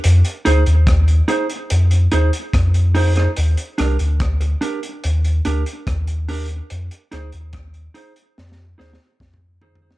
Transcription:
<<
  \new Staff \with { instrumentName = "Clean electric guitar" } { \time 4/4 \key f \dorian \tempo 4 = 72 r8 <ees' aes' c''>16 r8. <ees' aes' c''>16 r8. <ees' aes' c''>16 r8. <ees' aes' c''>16 <ees' aes' c''>16 | r8 <d' g' bes'>16 r8. <d' g' bes'>16 r8. <d' g' bes'>16 r8. <d' g' bes'>16 r16 | r8 <ees' aes' c''>16 r8. <ees' aes' c''>16 r8. <ees' aes' c''>16 r8. <ees' aes' c''>16 <ees' aes' c''>16 | }
  \new Staff \with { instrumentName = "Sub bass" } { \clef bass \time 4/4 \key f \dorian f,16 r16 d,16 ees,8. r8 f,8 ees,16 r16 f,4 | ees,16 r16 c,16 d,8. r8 ees,8 d,16 r16 ees,4 | f,16 r16 d,16 ees,8. r8 f,8 ees,16 r16 f,4 | }
  \new DrumStaff \with { instrumentName = "Drums" } \drummode { \time 4/4 hh16 hh16 hh16 hh16 <hh bd ss>16 hh16 hh16 hh16 hh16 hh16 hh16 hh16 <hh bd ss>16 hh16 hho16 <hh ss>16 | hh16 hh16 <hh ss>16 hh16 <hh bd ss>16 hh16 hh16 hh16 hh16 hh16 hh16 hh16 <hh bd ss>16 hh16 hho16 hh16 | hh16 hh16 <hh ss>16 hh16 <hh bd ss>16 hh16 hh16 hh16 \tuplet 3/2 { sn16 sn16 r16 sn16 sn16 r16 <bd sn>16 toml16 r16 tomfh16 tomfh16 sn16 } | }
>>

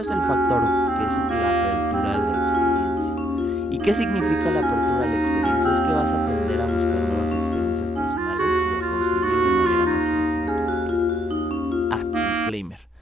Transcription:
<<
  \new Staff \with { instrumentName = "Vibraphone" } { \time 5/4 \key aes \mixolydian \tempo 4 = 144 aes'8 ges'8 f'8 ges'8 ees'8 des'8 f'4 ees'4 | aes'8 ges'8 f'8 ges'8 ees'8 des'8 f'4 ees'4 | aes'8 ges'8 f'8 ges'8 ees'8 des'8 f'4 ees'4 | aes'8 ges'8 f'8 ges'8 ees'8 des'8 f'4 ees'4 |
aes'8 ges'8 f'8 ges'8 ees'8 des'8 f'4 ees'4 | aes'8 ges'8 f'8 ges'8 ees'8 des'8 f'4 ees'4 | }
  \new Staff \with { instrumentName = "Clarinet" } { \time 5/4 \key aes \mixolydian des'2 c'4 bes4. c'8 | des'2. r4 bes4 | ees'4 des'4 ees'4 des'8 c'4. | bes4 r2. des'8 f'8 |
ges'4 f'4 ges'4 f'8 ees'4. | des'4 r2. bes4 | }
  \new Staff \with { instrumentName = "Bass clarinet" } { \clef bass \time 5/4 \key aes \mixolydian ees,1~ ees,4~ | ees,1~ ees,4 | ees,1~ ees,4~ | ees,1~ ees,4 |
ees,1~ ees,4~ | ees,1~ ees,4 | }
>>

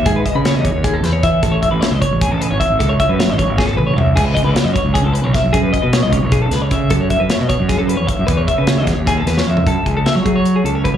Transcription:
<<
  \new Staff \with { instrumentName = "Clean electric guitar" } { \time 7/8 \key fis \dorian \tempo 4 = 153 gis'16 b'16 dis''16 b'16 cis''16 dis''16 cis''8 gis'16 a'16 b'16 cis''16 e''8 | a'16 cis''16 e''16 b'16 cis''16 dis''16 cis''8 gis'16 a'16 b'16 cis''16 e''8 | a'16 cis''16 e''16 b'16 cis''16 dis''16 cis''8 gis'16 a'16 b'16 cis''16 e''8 | gis'16 b'16 dis''16 b'16 cis''16 dis''16 cis''8 gis'16 a'16 b'16 cis''16 e''8 |
gis'16 b'16 dis''16 b'16 cis''16 dis''16 cis''8 gis'16 a'16 b'16 cis''16 e''8 | a'16 cis''16 e''16 b'16 cis''16 dis''16 cis''8 gis'16 a'16 b'16 cis''16 e''8 | b'16 cis''16 e''16 b'16 cis''16 dis''16 cis''8 gis'16 a'16 b'16 cis''16 e''8 | a'8 gis'16 a'16 e''16 cis''16 gis'16 cis''8 gis'16 a'16 cis''16 b'16 r16 | }
  \new Staff \with { instrumentName = "Fingered electric bass" } { \clef bass \time 7/8 \key fis \dorian gis,8 r16 cis8 e,8 dis,8. e,8 e8 | a,,8. a,,16 r16 cis,16 r16 a,,8 a,,8 gis,,16 r16 gis,,16 | cis,8 r16 fis,8 a,,8 gis,,8. a,,8 c,8 | cis,8. cis,16 r16 fis,16 r16 cis,8 cis,8 b,,16 r16 b,,16 |
fis,8 r16 b,8 cis,8 b,,8. cis,8 cis8 | fis,8. fis,16 r16 b,16 r16 fis,8 fis,8 e,16 r16 fis,16 | e,8 r16 cis8 e,8 dis,8. e,8 f,8 | fis,16 r16 cis,8 r16 fis16 fis4 cis,8. fis16 | }
  \new DrumStaff \with { instrumentName = "Drums" } \drummode { \time 7/8 <hh bd>8 <hh bd>8 <hh sn>8 <hh bd>8 <hh bd>8 <hh sn>8 <hh bd>8 | <hh bd>8 <hh bd>8 <hh sn>8 <hh bd>8 <hh bd>8 hh8 <hh bd>8 | <hh bd>8 <hh bd>8 <hh sn>8 <hh bd>8 <bd sn>8 toml8 tomfh8 | <cymc hh bd>8 <hh bd>8 <hh sn>8 <hh bd>8 <hh bd>8 hh8 <hh bd sn>8 |
<hh bd>8 <hh bd>8 <hh sn>8 <hh bd>8 <hh bd>8 <hh sn>8 <hh bd>8 | <hh bd>8 <hh bd>8 <hh sn>8 <hh bd>8 <hh bd sn>8 hh8 <hh bd>8 | <hh bd>8 <hh bd>8 <hh sn>8 <hh bd sn>8 <hh bd sn>8 <hh sn>16 sn8 tomfh16 | <hh bd>8 <hh bd>8 <hh sn>8 <hh bd>8 hh8 hh8 <hh bd>8 | }
>>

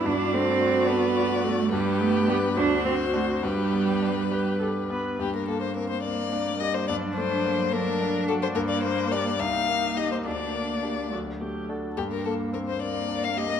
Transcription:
<<
  \new Staff \with { instrumentName = "Violin" } { \time 6/8 \key g \major \tempo 4. = 71 d''2. | b'4. c''4. | b'2~ b'8 r8 | \key g \minor g'16 bes'16 a'16 c''16 bes'16 c''16 d''4 ees''16 c''16 |
d''8 c''4 bes'4 a'16 c''16 | bes'16 d''16 c''8 d''8 f''4 ees''16 c''16 | d''4. r4. | g'16 bes'16 a'8 bes'16 c''16 d''8. f''16 ees''8 | }
  \new Staff \with { instrumentName = "Viola" } { \time 6/8 \key g \major fis'2. | g'4. fis'4. | g'4. g'8 a'8 b'8 | \key g \minor r4. bes4. |
d'4. d'4. | bes4. ees'4. | d'4. fis'8 g'8 a'8 | r4. bes4. | }
  \new Staff \with { instrumentName = "Grand piano" } { \time 6/8 \key g \major g,8 a8 d'8 a'8 fis'8 a8 | g,8 b8 <d' g'>8 d,8 c'8 <d' fis'>8 | g,8 b8 d'8 b'8 g'8 b8 | \key g \minor g,8 bes8 c'8 bes8 d'8 g'8 |
g,8 a8 bes8 a8 d'8 fis'8 | g,8 bes8 <d' g'>8 c,8 bes8 <ees' g'>8 | d,8 bes8 <d' g'>8 d,8 a8 <d' fis'>8 | g,8 bes8 c'8 bes8 d'8 g'8 | }
  \new Staff \with { instrumentName = "Cello" } { \time 6/8 \key g \major d'8 c'4 b4 a8 | g8 a8 b8 d'8 c'8 a8 | g2~ g8 r8 | \key g \minor bes4. bes8. g8. |
fis2. | bes4. bes4. | bes4. fis4~ fis16 r16 | bes4. bes4. | }
>>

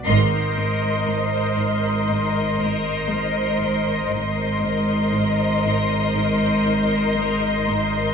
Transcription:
<<
  \new Staff \with { instrumentName = "Violin section" } { \time 4/4 \key aes \dorian \tempo 4 = 59 c'''1 | c'''1 | }
  \new Staff \with { instrumentName = "Violin section" } { \time 4/4 \key aes \dorian <bes' ees''>1 | <bes' ees''>1 | }
  \new Staff \with { instrumentName = "Synth texture" } { \time 4/4 \key aes \dorian <bes' c'' ees''>1 | <bes' c'' ees''>1 | }
  \new Staff \with { instrumentName = "Cello section" } { \clef bass \time 4/4 \key aes \dorian aes,1 | aes,1 | }
  \new Staff \with { instrumentName = "Cello section" } { \clef bass \time 4/4 \key aes \dorian aes,8 aes,8 aes,8 aes,8 aes,8 aes,8 aes8 aes,8 | aes,8 aes,8 aes,8 aes,8 aes,8 aes,8 aes8 aes,8 | }
  \new Staff \with { instrumentName = "Double bass section" } { \clef bass \time 4/4 \key aes \dorian aes,,1 | aes,,1 | }
>>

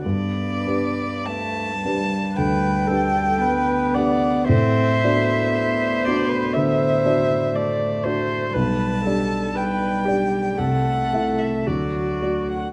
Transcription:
<<
  \new Staff \with { instrumentName = "Violin" } { \time 4/4 \key g \major \tempo 4 = 57 d''4 a''4 g''4. fis''8 | e''4. d''16 b'16 c''4. r8 | a''4 g''4 fis''8. e''16 d''8. fis''16 | }
  \new Staff \with { instrumentName = "Viola" } { \time 4/4 \key g \major r2 b'8 a'8 b'8 d''8 | c''4 c''4 e''4 d''8 c''8 | b'8 a'8 b'8 g'8 a'4 fis'4 | }
  \new Staff \with { instrumentName = "Grand piano" } { \time 4/4 \key g \major g,8 <d' g' b'>4 <d' g' b'>8 d,8 <d' g' b'>4 <d' g' b'>8 | a,8 <d' fis' d''>4 <d' fis' d''>8 d8 <d' fis' d''>4 <d' fis' d''>8 | b,,8 <d' g' d''>4 <d' g' d''>8 c,8 <a e' e''>8 d,8 <a fis' d''>8 | }
  \new Staff \with { instrumentName = "Cello" } { \time 4/4 \key g \major b4 a8 g4. b4 | c'8 b2~ b8 a4 | g4 g4 a4 fis4 | }
>>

